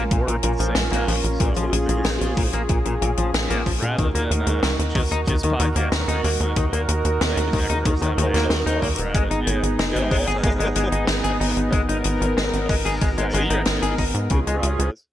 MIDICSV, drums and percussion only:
0, 0, Header, 1, 2, 480
1, 0, Start_track
1, 0, Key_signature, -6, "minor"
1, 0, Tempo, 645161
1, 1045, Time_signature, 4, 2, 24, 8
1, 11103, End_track
2, 0, Start_track
2, 0, Title_t, "Drums"
2, 81, Note_on_c, 9, 42, 76
2, 83, Note_on_c, 9, 36, 117
2, 155, Note_off_c, 9, 42, 0
2, 158, Note_off_c, 9, 36, 0
2, 209, Note_on_c, 9, 42, 59
2, 283, Note_off_c, 9, 42, 0
2, 318, Note_on_c, 9, 42, 104
2, 392, Note_off_c, 9, 42, 0
2, 446, Note_on_c, 9, 42, 58
2, 520, Note_off_c, 9, 42, 0
2, 558, Note_on_c, 9, 38, 122
2, 559, Note_on_c, 9, 42, 74
2, 632, Note_off_c, 9, 38, 0
2, 633, Note_off_c, 9, 42, 0
2, 690, Note_on_c, 9, 42, 57
2, 764, Note_off_c, 9, 42, 0
2, 804, Note_on_c, 9, 46, 85
2, 879, Note_off_c, 9, 46, 0
2, 924, Note_on_c, 9, 42, 56
2, 998, Note_off_c, 9, 42, 0
2, 1040, Note_on_c, 9, 42, 82
2, 1044, Note_on_c, 9, 36, 123
2, 1114, Note_off_c, 9, 42, 0
2, 1119, Note_off_c, 9, 36, 0
2, 1162, Note_on_c, 9, 42, 54
2, 1237, Note_off_c, 9, 42, 0
2, 1285, Note_on_c, 9, 42, 104
2, 1360, Note_off_c, 9, 42, 0
2, 1404, Note_on_c, 9, 42, 57
2, 1478, Note_off_c, 9, 42, 0
2, 1521, Note_on_c, 9, 42, 80
2, 1524, Note_on_c, 9, 38, 110
2, 1595, Note_off_c, 9, 42, 0
2, 1599, Note_off_c, 9, 38, 0
2, 1645, Note_on_c, 9, 42, 58
2, 1719, Note_off_c, 9, 42, 0
2, 1764, Note_on_c, 9, 36, 112
2, 1764, Note_on_c, 9, 46, 90
2, 1838, Note_off_c, 9, 46, 0
2, 1839, Note_off_c, 9, 36, 0
2, 1882, Note_on_c, 9, 42, 54
2, 1956, Note_off_c, 9, 42, 0
2, 2000, Note_on_c, 9, 42, 78
2, 2005, Note_on_c, 9, 36, 120
2, 2074, Note_off_c, 9, 42, 0
2, 2079, Note_off_c, 9, 36, 0
2, 2123, Note_on_c, 9, 42, 53
2, 2197, Note_off_c, 9, 42, 0
2, 2246, Note_on_c, 9, 42, 91
2, 2320, Note_off_c, 9, 42, 0
2, 2361, Note_on_c, 9, 42, 59
2, 2436, Note_off_c, 9, 42, 0
2, 2485, Note_on_c, 9, 42, 88
2, 2489, Note_on_c, 9, 38, 127
2, 2560, Note_off_c, 9, 42, 0
2, 2563, Note_off_c, 9, 38, 0
2, 2606, Note_on_c, 9, 42, 60
2, 2680, Note_off_c, 9, 42, 0
2, 2725, Note_on_c, 9, 36, 64
2, 2728, Note_on_c, 9, 46, 81
2, 2799, Note_off_c, 9, 36, 0
2, 2802, Note_off_c, 9, 46, 0
2, 2844, Note_on_c, 9, 42, 54
2, 2918, Note_off_c, 9, 42, 0
2, 2965, Note_on_c, 9, 36, 123
2, 2965, Note_on_c, 9, 42, 71
2, 3039, Note_off_c, 9, 36, 0
2, 3040, Note_off_c, 9, 42, 0
2, 3088, Note_on_c, 9, 42, 58
2, 3163, Note_off_c, 9, 42, 0
2, 3208, Note_on_c, 9, 42, 104
2, 3282, Note_off_c, 9, 42, 0
2, 3323, Note_on_c, 9, 42, 59
2, 3397, Note_off_c, 9, 42, 0
2, 3443, Note_on_c, 9, 38, 120
2, 3446, Note_on_c, 9, 42, 82
2, 3518, Note_off_c, 9, 38, 0
2, 3520, Note_off_c, 9, 42, 0
2, 3566, Note_on_c, 9, 42, 55
2, 3640, Note_off_c, 9, 42, 0
2, 3685, Note_on_c, 9, 36, 117
2, 3687, Note_on_c, 9, 46, 77
2, 3759, Note_off_c, 9, 36, 0
2, 3761, Note_off_c, 9, 46, 0
2, 3807, Note_on_c, 9, 42, 60
2, 3881, Note_off_c, 9, 42, 0
2, 3925, Note_on_c, 9, 36, 126
2, 3925, Note_on_c, 9, 42, 78
2, 3999, Note_off_c, 9, 36, 0
2, 3999, Note_off_c, 9, 42, 0
2, 4040, Note_on_c, 9, 42, 58
2, 4114, Note_off_c, 9, 42, 0
2, 4163, Note_on_c, 9, 42, 94
2, 4237, Note_off_c, 9, 42, 0
2, 4283, Note_on_c, 9, 42, 55
2, 4357, Note_off_c, 9, 42, 0
2, 4404, Note_on_c, 9, 38, 127
2, 4405, Note_on_c, 9, 42, 89
2, 4479, Note_off_c, 9, 38, 0
2, 4479, Note_off_c, 9, 42, 0
2, 4527, Note_on_c, 9, 42, 57
2, 4601, Note_off_c, 9, 42, 0
2, 4644, Note_on_c, 9, 46, 91
2, 4718, Note_off_c, 9, 46, 0
2, 4768, Note_on_c, 9, 42, 50
2, 4842, Note_off_c, 9, 42, 0
2, 4881, Note_on_c, 9, 42, 77
2, 4884, Note_on_c, 9, 36, 125
2, 4956, Note_off_c, 9, 42, 0
2, 4959, Note_off_c, 9, 36, 0
2, 5007, Note_on_c, 9, 42, 61
2, 5082, Note_off_c, 9, 42, 0
2, 5123, Note_on_c, 9, 42, 105
2, 5197, Note_off_c, 9, 42, 0
2, 5243, Note_on_c, 9, 42, 57
2, 5317, Note_off_c, 9, 42, 0
2, 5363, Note_on_c, 9, 42, 70
2, 5366, Note_on_c, 9, 38, 113
2, 5438, Note_off_c, 9, 42, 0
2, 5440, Note_off_c, 9, 38, 0
2, 5484, Note_on_c, 9, 42, 54
2, 5559, Note_off_c, 9, 42, 0
2, 5604, Note_on_c, 9, 36, 111
2, 5607, Note_on_c, 9, 46, 82
2, 5679, Note_off_c, 9, 36, 0
2, 5681, Note_off_c, 9, 46, 0
2, 5724, Note_on_c, 9, 42, 55
2, 5799, Note_off_c, 9, 42, 0
2, 5844, Note_on_c, 9, 36, 122
2, 5844, Note_on_c, 9, 42, 83
2, 5918, Note_off_c, 9, 36, 0
2, 5918, Note_off_c, 9, 42, 0
2, 5967, Note_on_c, 9, 42, 53
2, 6042, Note_off_c, 9, 42, 0
2, 6086, Note_on_c, 9, 42, 96
2, 6161, Note_off_c, 9, 42, 0
2, 6206, Note_on_c, 9, 42, 57
2, 6212, Note_on_c, 9, 38, 39
2, 6280, Note_off_c, 9, 42, 0
2, 6286, Note_off_c, 9, 38, 0
2, 6325, Note_on_c, 9, 38, 118
2, 6327, Note_on_c, 9, 42, 85
2, 6400, Note_off_c, 9, 38, 0
2, 6401, Note_off_c, 9, 42, 0
2, 6449, Note_on_c, 9, 42, 57
2, 6524, Note_off_c, 9, 42, 0
2, 6564, Note_on_c, 9, 36, 63
2, 6570, Note_on_c, 9, 46, 89
2, 6639, Note_off_c, 9, 36, 0
2, 6644, Note_off_c, 9, 46, 0
2, 6682, Note_on_c, 9, 42, 54
2, 6756, Note_off_c, 9, 42, 0
2, 6804, Note_on_c, 9, 36, 118
2, 6806, Note_on_c, 9, 42, 82
2, 6879, Note_off_c, 9, 36, 0
2, 6880, Note_off_c, 9, 42, 0
2, 6925, Note_on_c, 9, 42, 53
2, 7000, Note_off_c, 9, 42, 0
2, 7045, Note_on_c, 9, 42, 101
2, 7120, Note_off_c, 9, 42, 0
2, 7167, Note_on_c, 9, 42, 57
2, 7242, Note_off_c, 9, 42, 0
2, 7283, Note_on_c, 9, 42, 82
2, 7287, Note_on_c, 9, 38, 110
2, 7358, Note_off_c, 9, 42, 0
2, 7362, Note_off_c, 9, 38, 0
2, 7410, Note_on_c, 9, 42, 55
2, 7484, Note_off_c, 9, 42, 0
2, 7524, Note_on_c, 9, 36, 108
2, 7524, Note_on_c, 9, 46, 93
2, 7598, Note_off_c, 9, 36, 0
2, 7598, Note_off_c, 9, 46, 0
2, 7643, Note_on_c, 9, 42, 58
2, 7717, Note_off_c, 9, 42, 0
2, 7762, Note_on_c, 9, 42, 82
2, 7764, Note_on_c, 9, 36, 118
2, 7837, Note_off_c, 9, 42, 0
2, 7839, Note_off_c, 9, 36, 0
2, 7887, Note_on_c, 9, 42, 54
2, 7961, Note_off_c, 9, 42, 0
2, 8002, Note_on_c, 9, 42, 102
2, 8076, Note_off_c, 9, 42, 0
2, 8125, Note_on_c, 9, 42, 55
2, 8199, Note_off_c, 9, 42, 0
2, 8239, Note_on_c, 9, 38, 127
2, 8241, Note_on_c, 9, 42, 83
2, 8314, Note_off_c, 9, 38, 0
2, 8315, Note_off_c, 9, 42, 0
2, 8363, Note_on_c, 9, 42, 56
2, 8437, Note_off_c, 9, 42, 0
2, 8488, Note_on_c, 9, 46, 89
2, 8562, Note_off_c, 9, 46, 0
2, 8606, Note_on_c, 9, 42, 51
2, 8681, Note_off_c, 9, 42, 0
2, 8723, Note_on_c, 9, 42, 74
2, 8724, Note_on_c, 9, 36, 113
2, 8797, Note_off_c, 9, 42, 0
2, 8798, Note_off_c, 9, 36, 0
2, 8846, Note_on_c, 9, 42, 51
2, 8920, Note_off_c, 9, 42, 0
2, 8958, Note_on_c, 9, 42, 100
2, 9032, Note_off_c, 9, 42, 0
2, 9090, Note_on_c, 9, 42, 50
2, 9164, Note_off_c, 9, 42, 0
2, 9208, Note_on_c, 9, 42, 79
2, 9209, Note_on_c, 9, 38, 117
2, 9282, Note_off_c, 9, 42, 0
2, 9283, Note_off_c, 9, 38, 0
2, 9324, Note_on_c, 9, 42, 55
2, 9399, Note_off_c, 9, 42, 0
2, 9444, Note_on_c, 9, 36, 103
2, 9448, Note_on_c, 9, 46, 96
2, 9518, Note_off_c, 9, 36, 0
2, 9523, Note_off_c, 9, 46, 0
2, 9569, Note_on_c, 9, 42, 61
2, 9644, Note_off_c, 9, 42, 0
2, 9681, Note_on_c, 9, 42, 79
2, 9684, Note_on_c, 9, 36, 115
2, 9755, Note_off_c, 9, 42, 0
2, 9759, Note_off_c, 9, 36, 0
2, 9804, Note_on_c, 9, 42, 58
2, 9878, Note_off_c, 9, 42, 0
2, 9927, Note_on_c, 9, 42, 91
2, 10001, Note_off_c, 9, 42, 0
2, 10045, Note_on_c, 9, 42, 63
2, 10119, Note_off_c, 9, 42, 0
2, 10158, Note_on_c, 9, 42, 80
2, 10163, Note_on_c, 9, 38, 114
2, 10233, Note_off_c, 9, 42, 0
2, 10238, Note_off_c, 9, 38, 0
2, 10286, Note_on_c, 9, 42, 60
2, 10360, Note_off_c, 9, 42, 0
2, 10404, Note_on_c, 9, 36, 59
2, 10405, Note_on_c, 9, 46, 94
2, 10479, Note_off_c, 9, 36, 0
2, 10480, Note_off_c, 9, 46, 0
2, 10524, Note_on_c, 9, 42, 49
2, 10598, Note_off_c, 9, 42, 0
2, 10637, Note_on_c, 9, 42, 74
2, 10644, Note_on_c, 9, 36, 115
2, 10711, Note_off_c, 9, 42, 0
2, 10719, Note_off_c, 9, 36, 0
2, 10766, Note_on_c, 9, 42, 56
2, 10840, Note_off_c, 9, 42, 0
2, 10884, Note_on_c, 9, 42, 97
2, 10958, Note_off_c, 9, 42, 0
2, 11007, Note_on_c, 9, 42, 54
2, 11081, Note_off_c, 9, 42, 0
2, 11103, End_track
0, 0, End_of_file